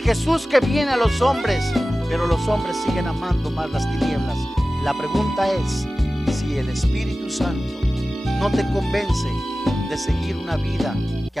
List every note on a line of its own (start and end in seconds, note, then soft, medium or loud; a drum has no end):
0.00 2.27 B3 medium
0.00 2.27 C#4 medium
0.00 2.28 E4 medium
0.00 2.28 G4 medium
0.00 4.53 G4 medium
0.00 4.54 B4 medium
0.00 4.53 C#5 medium
0.05 0.32 A1 loud
0.05 kick loud
0.05 closed hi-hat medium
0.34 closed hi-hat medium
0.61 0.76 G1 medium
0.61 0.79 A2 medium
0.61 0.79 G3 medium
0.61 0.79 B3 medium
0.61 0.80 C#4 medium
0.61 snare loud
0.61 closed hi-hat medium
0.90 1.05 B4 medium
0.90 muted fingered electric bass stroke soft
0.90 closed hi-hat medium
1.05 1.32 E2 medium
1.05 1.18 C#5 medium
1.05 kick medium
1.19 1.33 E5 medium
1.19 closed hi-hat medium
1.34 1.78 F#5 loud
1.47 1.73 G1 medium
1.47 closed hi-hat medium
1.75 1.92 A2 medium
1.75 1.93 G3 medium
1.75 1.93 B3 medium
1.75 1.93 C#4 medium
1.75 1.88 E5 loud
1.75 snare loud
1.75 closed hi-hat medium
1.90 2.29 A1 medium
1.90 2.05 E5 medium
2.04 2.34 B4 medium
2.04 closed hi-hat medium
2.31 2.58 A1 loud
2.31 4.53 B3 medium
2.31 4.53 C#4 medium
2.31 4.54 E4 medium
2.31 4.54 G4 medium
2.31 3.42 A4 loud
2.31 kick loud
2.31 closed hi-hat medium
2.60 closed hi-hat medium
2.87 3.15 A1 loud
2.87 3.05 A2 medium
2.87 3.05 G3 medium
2.87 3.06 B3 medium
2.87 3.06 C#4 medium
2.87 snare loud
2.87 closed hi-hat medium
3.16 closed hi-hat medium
3.31 3.58 A1 medium
3.31 kick medium
3.45 closed hi-hat medium
3.73 4.13 A1 medium
3.73 4.00 G5 medium
3.73 closed hi-hat medium
4.01 4.18 A2 medium
4.01 4.19 G3 medium
4.01 4.19 B3 medium
4.01 4.19 C#4 medium
4.01 4.15 G5 medium
4.01 snare loud
4.01 closed hi-hat medium
4.16 4.43 B1 medium
4.16 4.29 G5 medium
4.16 snare soft
4.29 4.59 A5 medium
4.29 closed hi-hat medium
4.57 4.84 E1 loud
4.57 6.79 G#3 medium
4.57 6.80 B3 medium
4.57 6.80 D4 medium
4.57 6.80 F#4 medium
4.57 6.81 G#4 medium
4.57 6.82 D5 medium
4.57 6.81 F#5 medium
4.57 5.12 B5 medium
4.57 kick loud
4.57 closed hi-hat medium
4.86 closed hi-hat medium
5.14 5.28 D2 medium
5.14 5.31 E3 medium
5.14 5.31 G#3 medium
5.14 5.32 D4 medium
5.14 5.32 F#4 medium
5.14 5.69 B5 loud
5.14 snare loud
5.14 closed hi-hat medium
5.43 muted fingered electric bass stroke soft
5.43 closed hi-hat medium
5.57 5.84 B1 medium
5.71 closed hi-hat medium
5.99 6.26 D2 medium
5.99 kick medium
5.99 closed hi-hat medium
6.26 6.52 G#1 medium
6.26 6.44 E3 medium
6.26 6.44 G#3 medium
6.26 6.45 D4 medium
6.26 6.45 F#4 medium
6.26 snare loud
6.26 closed hi-hat medium
6.55 6.80 B1 medium
6.55 open hi-hat medium
6.82 7.10 B1 loud
6.82 9.05 A3 medium
6.82 9.05 C#4 medium
6.82 9.05 D#4 medium
6.82 9.06 F#4 medium
6.82 9.07 A4 medium
6.82 9.07 C#5 medium
6.82 9.07 D#5 medium
6.82 kick loud
6.82 closed hi-hat medium
7.12 closed hi-hat medium
7.39 7.67 B1 medium
7.39 7.57 B2 medium
7.39 7.57 D#3 loud
7.39 7.58 A3 medium
7.39 7.58 C#4 medium
7.39 snare loud
7.39 closed hi-hat medium
7.68 closed hi-hat medium
7.83 8.10 B1 medium
7.83 kick medium
7.97 closed hi-hat medium
8.25 8.65 B1 medium
8.25 8.53 G5 medium
8.25 closed hi-hat medium
8.52 8.70 B2 medium
8.52 8.71 D#3 medium
8.52 8.71 A3 medium
8.52 8.71 C#4 medium
8.52 8.68 G5 medium
8.52 snare loud
8.52 closed hi-hat medium
8.68 8.95 B1 medium
8.68 8.81 G5 medium
8.81 9.13 A5 medium
8.81 closed hi-hat medium
9.07 9.36 A1 loud
9.07 11.29 B3 medium
9.07 11.29 C#4 medium
9.07 11.29 E4 medium
9.07 11.29 G4 medium
9.07 11.29 B4 medium
9.07 11.29 C#5 medium
9.07 11.29 G5 medium
9.07 9.71 B5 medium
9.07 kick loud
9.07 closed hi-hat medium
9.38 closed hi-hat medium
9.65 9.80 G1 medium
9.65 9.83 A2 medium
9.65 9.83 G3 medium
9.65 9.84 B3 medium
9.65 9.84 C#4 medium
9.65 snare loud
9.65 closed hi-hat medium
9.69 10.23 A5 medium
9.94 muted fingered electric bass stroke soft
9.94 closed hi-hat medium
10.09 10.36 E2 medium
10.09 kick medium
10.09 snare soft
10.23 closed hi-hat medium
10.51 10.78 G1 medium
10.51 closed hi-hat medium
10.79 10.96 A2 medium
10.79 10.97 G3 medium
10.79 10.97 B3 medium
10.79 10.97 C#4 loud
10.79 11.05 G5 medium
10.79 snare loud
10.79 closed hi-hat medium
10.95 11.29 A1 medium
11.07 11.29 E5 medium
11.07 closed hi-hat medium